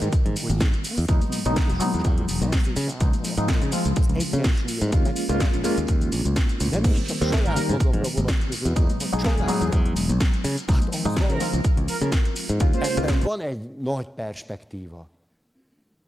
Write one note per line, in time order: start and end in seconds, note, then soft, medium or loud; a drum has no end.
0.00 0.10 G#2 medium
0.00 0.83 D#3 medium
0.00 0.83 G3 medium
0.00 0.83 A#3 medium
0.00 0.84 D#4 medium
0.00 closed hi-hat soft
0.00 tambourine soft
0.00 cabasa soft
0.12 muted fingered electric bass stroke soft
0.12 kick loud
0.12 closed hi-hat medium
0.12 tambourine soft
0.12 cabasa soft
0.26 0.34 G#2 medium
0.26 closed hi-hat soft
0.26 low conga medium
0.36 open hi-hat loud
0.36 tambourine medium
0.36 cabasa medium
0.49 0.58 G#1 medium
0.49 closed hi-hat soft
0.49 tambourine soft
0.49 high conga medium
0.49 cabasa soft
0.61 kick loud
0.61 snare loud
0.61 closed hi-hat medium
0.61 tambourine soft
0.61 cabasa soft
0.73 closed hi-hat soft
0.73 tambourine soft
0.84 open hi-hat loud
0.84 tambourine medium
0.84 cabasa medium
0.97 1.06 E2 medium
0.97 closed hi-hat soft
0.97 tambourine soft
0.97 cabasa soft
1.08 1.19 E2 medium
1.08 1.42 F#3 medium
1.08 1.43 G#3 medium
1.08 1.43 B3 medium
1.08 1.43 D#4 loud
1.08 kick loud
1.08 closed hi-hat medium
1.08 tambourine medium
1.08 cabasa soft
1.21 closed hi-hat soft
1.21 tambourine soft
1.21 high conga medium
1.21 cabasa soft
1.32 open hi-hat medium
1.32 tambourine medium
1.32 cabasa medium
1.45 1.54 B1 loud
1.45 1.78 F#3 medium
1.45 1.78 G#3 medium
1.45 1.78 B3 medium
1.45 1.78 D#4 loud
1.45 closed hi-hat soft
1.45 tambourine soft
1.45 cabasa soft
1.56 kick loud
1.56 snare loud
1.56 closed hi-hat medium
1.56 tambourine medium
1.56 cabasa soft
1.70 1.78 E1 medium
1.70 closed hi-hat soft
1.70 cabasa soft
1.80 2.75 F#3 medium
1.80 2.75 G#3 medium
1.80 2.76 B3 medium
1.80 2.76 D#4 loud
1.80 open hi-hat loud
1.80 tambourine medium
1.80 high conga medium
1.80 cabasa medium
1.94 2.03 E2 medium
1.94 closed hi-hat soft
1.94 tambourine soft
1.94 cabasa soft
2.05 2.24 E2 loud
2.05 kick loud
2.05 closed hi-hat medium
2.05 tambourine medium
2.05 cabasa soft
2.18 closed hi-hat soft
2.18 low conga medium
2.29 2.39 E1 medium
2.29 open hi-hat loud
2.29 tambourine medium
2.29 cabasa medium
2.41 2.50 B1 medium
2.41 closed hi-hat soft
2.41 tambourine soft
2.41 high conga medium
2.41 cabasa soft
2.52 kick loud
2.52 snare loud
2.52 closed hi-hat medium
2.52 tambourine soft
2.52 cabasa soft
2.66 closed hi-hat soft
2.66 tambourine soft
2.76 2.87 C#3 medium
2.76 open hi-hat medium
2.76 tambourine medium
2.76 cabasa medium
2.89 closed hi-hat soft
2.89 tambourine soft
2.89 cabasa soft
3.00 3.11 C#2 loud
3.00 3.35 F3 medium
3.00 3.35 G#3 medium
3.00 3.35 C4 medium
3.00 3.35 D#4 medium
3.00 kick loud
3.00 closed hi-hat medium
3.00 tambourine medium
3.00 cabasa soft
3.13 closed hi-hat soft
3.13 tambourine soft
3.13 high conga medium
3.13 cabasa soft
3.25 open hi-hat medium
3.25 tambourine medium
3.25 cabasa medium
3.37 3.46 G#2 loud
3.37 3.70 F3 medium
3.37 3.70 G#3 medium
3.37 3.70 C4 medium
3.37 3.70 D#4 medium
3.37 closed hi-hat soft
3.37 tambourine soft
3.37 cabasa soft
3.48 kick loud
3.48 snare loud
3.48 closed hi-hat medium
3.48 tambourine soft
3.48 cabasa soft
3.62 3.70 C#3 medium
3.62 closed hi-hat soft
3.62 cabasa soft
3.72 4.90 F3 medium
3.72 4.90 G#3 medium
3.72 4.90 C4 medium
3.72 4.90 F4 medium
3.72 open hi-hat loud
3.72 tambourine medium
3.72 high conga medium
3.72 cabasa medium
3.85 3.94 C#2 medium
3.85 closed hi-hat soft
3.85 tambourine soft
3.85 cabasa soft
3.96 kick loud
3.96 closed hi-hat medium
3.96 tambourine medium
3.96 cabasa soft
4.09 4.18 C#2 medium
4.09 closed hi-hat soft
4.09 low conga medium
4.20 open hi-hat loud
4.20 tambourine loud
4.20 cabasa medium
4.33 4.42 C#3 medium
4.33 closed hi-hat soft
4.33 tambourine soft
4.33 high conga medium
4.33 cabasa soft
4.44 kick loud
4.44 snare loud
4.44 closed hi-hat medium
4.44 tambourine soft
4.44 cabasa soft
4.57 closed hi-hat soft
4.57 tambourine soft
4.68 open hi-hat medium
4.68 tambourine medium
4.68 cabasa medium
4.81 4.90 G#2 medium
4.81 closed hi-hat soft
4.81 tambourine soft
4.81 cabasa soft
4.92 5.03 D#2 medium
4.92 5.27 G#3 medium
4.92 5.27 A#3 medium
4.92 5.27 C#4 medium
4.92 5.27 F4 loud
4.92 kick loud
4.92 closed hi-hat medium
4.92 tambourine medium
4.92 cabasa soft
5.05 closed hi-hat soft
5.05 tambourine soft
5.05 high conga medium
5.05 low conga medium
5.05 cabasa soft
5.16 open hi-hat loud
5.16 tambourine medium
5.16 cabasa medium
5.29 5.38 C#2 loud
5.29 5.62 G#3 medium
5.29 5.62 A#3 medium
5.29 5.62 C#4 medium
5.29 5.62 F4 loud
5.29 closed hi-hat soft
5.29 tambourine soft
5.29 cabasa soft
5.40 kick loud
5.40 snare loud
5.40 closed hi-hat medium
5.40 tambourine medium
5.40 cabasa soft
5.54 5.62 A#1 medium
5.54 closed hi-hat soft
5.54 tambourine soft
5.54 cabasa soft
5.64 6.81 G#3 medium
5.64 6.82 A#3 medium
5.64 6.82 C#4 medium
5.64 6.82 F4 loud
5.64 open hi-hat loud
5.64 tambourine loud
5.64 high conga medium
5.64 cabasa medium
5.77 5.86 D#2 medium
5.77 closed hi-hat soft
5.77 tambourine soft
5.77 cabasa soft
5.87 6.08 D#2 medium
5.87 kick loud
5.87 closed hi-hat medium
5.87 tambourine medium
5.87 cabasa soft
6.01 closed hi-hat soft
6.01 tambourine soft
6.01 low conga medium
6.01 cabasa soft
6.12 6.23 A#1 medium
6.12 open hi-hat loud
6.12 tambourine medium
6.12 cabasa medium
6.25 6.34 C#2 medium
6.25 closed hi-hat soft
6.25 tambourine soft
6.25 high conga medium
6.25 cabasa soft
6.36 kick loud
6.36 snare loud
6.36 closed hi-hat medium
6.36 tambourine medium
6.36 cabasa soft
6.49 closed hi-hat soft
6.49 tambourine soft
6.49 cabasa soft
6.60 6.71 C#2 loud
6.60 open hi-hat loud
6.60 tambourine medium
6.60 cabasa medium
6.73 6.82 A#1 medium
6.73 closed hi-hat soft
6.73 tambourine soft
6.73 cabasa soft
6.84 6.95 G#2 medium
6.84 7.18 D#3 medium
6.84 7.18 G3 medium
6.84 7.18 A#3 medium
6.84 7.19 C4 medium
6.84 kick loud
6.84 closed hi-hat medium
6.84 tambourine medium
6.84 crash medium
6.84 cabasa soft
6.97 closed hi-hat soft
6.97 tambourine soft
6.97 high conga medium
6.97 cabasa soft
7.08 open hi-hat loud
7.08 tambourine loud
7.08 cabasa medium
7.21 7.30 D#2 loud
7.21 7.54 D#3 medium
7.21 7.54 G3 medium
7.21 7.54 A#3 medium
7.21 7.54 C4 medium
7.21 closed hi-hat soft
7.21 tambourine soft
7.21 cabasa soft
7.32 kick loud
7.32 snare loud
7.32 closed hi-hat medium
7.32 tambourine soft
7.32 cabasa soft
7.45 7.54 G#1 medium
7.45 7.62 A#4 medium
7.45 closed hi-hat soft
7.45 cabasa soft
7.56 8.51 D#3 medium
7.56 8.51 G3 medium
7.56 8.51 A#3 medium
7.56 8.52 D#4 medium
7.56 open hi-hat loud
7.56 tambourine loud
7.56 high conga medium
7.56 cabasa medium
7.69 7.78 G#2 medium
7.69 closed hi-hat soft
7.69 tambourine soft
7.69 cabasa soft
7.80 muted fingered electric bass stroke soft
7.80 kick loud
7.80 closed hi-hat medium
7.80 tambourine medium
7.80 cabasa soft
7.93 8.02 G#2 medium
7.93 closed hi-hat soft
7.93 low conga medium
8.04 open hi-hat loud
8.04 tambourine medium
8.04 cabasa medium
8.17 8.26 G#1 medium
8.17 closed hi-hat soft
8.17 tambourine soft
8.17 high conga medium
8.17 cabasa soft
8.28 kick loud
8.28 snare loud
8.28 closed hi-hat medium
8.28 cabasa soft
8.41 closed hi-hat soft
8.41 tambourine soft
8.52 open hi-hat loud
8.52 tambourine loud
8.52 cabasa medium
8.65 8.74 E2 medium
8.65 closed hi-hat soft
8.65 tambourine soft
8.65 cabasa soft
8.76 8.87 E2 medium
8.76 9.10 F#3 medium
8.76 9.10 G#3 medium
8.76 9.10 B3 medium
8.76 9.11 D#4 loud
8.76 kick loud
8.76 closed hi-hat medium
8.76 tambourine medium
8.76 cabasa soft
8.90 closed hi-hat soft
8.90 tambourine soft
8.90 high conga medium
8.90 cabasa soft
9.00 open hi-hat loud
9.00 tambourine medium
9.00 cabasa medium
9.13 9.22 B1 loud
9.13 9.45 F#3 medium
9.13 9.46 G#3 medium
9.13 9.46 B3 medium
9.13 9.46 D#4 loud
9.13 9.21 G#4 medium
9.13 tambourine soft
9.13 cabasa soft
9.24 9.33 G#4 medium
9.24 kick loud
9.24 snare loud
9.24 closed hi-hat medium
9.24 tambourine medium
9.24 cabasa soft
9.37 9.46 E1 medium
9.37 9.73 G#4 medium
9.37 closed hi-hat soft
9.37 cabasa soft
9.47 10.43 F#3 medium
9.47 10.43 G#3 medium
9.47 10.43 B3 medium
9.47 10.44 D#4 loud
9.47 open hi-hat loud
9.47 tambourine medium
9.47 high conga medium
9.47 cabasa medium
9.61 9.70 E2 medium
9.61 closed hi-hat soft
9.61 tambourine soft
9.61 cabasa soft
9.72 9.92 E2 loud
9.72 kick loud
9.72 closed hi-hat medium
9.72 tambourine medium
9.72 cabasa soft
9.85 closed hi-hat soft
9.85 low conga medium
9.96 10.07 E1 medium
9.96 open hi-hat loud
9.96 tambourine medium
9.96 cabasa medium
10.09 10.18 B1 medium
10.09 closed hi-hat soft
10.09 tambourine soft
10.09 high conga medium
10.09 cabasa soft
10.20 kick loud
10.20 snare loud
10.20 closed hi-hat medium
10.20 cabasa soft
10.34 closed hi-hat soft
10.34 tambourine soft
10.44 10.55 C#3 medium
10.44 open hi-hat loud
10.44 tambourine medium
10.44 cabasa medium
10.58 closed hi-hat soft
10.58 tambourine soft
10.58 cabasa soft
10.68 10.79 C#2 medium
10.68 11.02 F3 medium
10.68 11.02 G#3 medium
10.68 11.02 C4 medium
10.68 11.03 D#4 medium
10.68 kick loud
10.68 closed hi-hat medium
10.68 tambourine soft
10.68 cabasa soft
10.81 closed hi-hat soft
10.81 tambourine soft
10.81 high conga medium
10.81 cabasa soft
10.93 open hi-hat loud
10.93 tambourine medium
10.93 cabasa medium
11.05 11.14 G#2 loud
11.05 11.38 F3 medium
11.05 11.38 G#3 medium
11.05 11.38 C4 medium
11.05 11.38 D#4 medium
11.05 cabasa soft
11.16 kick loud
11.16 snare loud
11.16 closed hi-hat medium
11.16 tambourine soft
11.16 cabasa soft
11.29 11.38 C#3 medium
11.29 11.47 A#4 medium
11.29 closed hi-hat soft
11.29 cabasa soft
11.40 12.58 F3 medium
11.40 12.58 G#3 medium
11.40 12.58 C4 medium
11.40 12.59 F4 medium
11.40 open hi-hat loud
11.40 tambourine medium
11.40 high conga medium
11.40 cabasa medium
11.53 11.62 C#2 medium
11.53 closed hi-hat soft
11.53 tambourine soft
11.53 cabasa soft
11.64 kick loud
11.64 closed hi-hat medium
11.64 tambourine soft
11.64 cabasa soft
11.77 11.86 C#2 medium
11.77 closed hi-hat soft
11.77 low conga medium
11.88 11.97 A#4 medium
11.88 open hi-hat loud
11.88 tambourine medium
11.88 cabasa medium
12.01 12.10 C#3 loud
12.01 12.09 A#4 medium
12.01 closed hi-hat soft
12.01 tambourine soft
12.01 high conga medium
12.01 cabasa soft
12.12 kick loud
12.12 snare loud
12.12 closed hi-hat medium
12.12 tambourine soft
12.12 cabasa soft
12.25 closed hi-hat soft
12.25 tambourine soft
12.36 open hi-hat loud
12.36 tambourine medium
12.36 cabasa medium
12.49 12.58 G#2 medium
12.49 closed hi-hat soft
12.49 tambourine soft
12.49 cabasa soft
12.60 12.71 D#2 loud
12.60 12.95 G#3 medium
12.60 12.95 A#3 medium
12.60 12.95 C#4 medium
12.60 12.95 F4 loud
12.60 kick loud
12.60 closed hi-hat medium
12.60 tambourine soft
12.60 cabasa soft
12.73 13.27 C5 medium
12.73 closed hi-hat soft
12.73 tambourine soft
12.73 high conga medium
12.73 cabasa soft
12.84 open hi-hat loud
12.84 tambourine medium
12.84 cabasa medium
12.97 13.06 C#2 loud
12.97 13.27 G#3 medium
12.97 13.27 A#3 medium
12.97 13.27 C#4 medium
12.97 13.27 F4 loud
12.97 closed hi-hat soft
12.97 tambourine soft
12.97 cabasa soft
13.08 kick loud
13.08 snare loud
13.08 closed hi-hat medium
13.08 tambourine soft
13.08 cabasa soft
13.21 13.27 A#1 medium
13.21 closed hi-hat soft
13.21 cabasa soft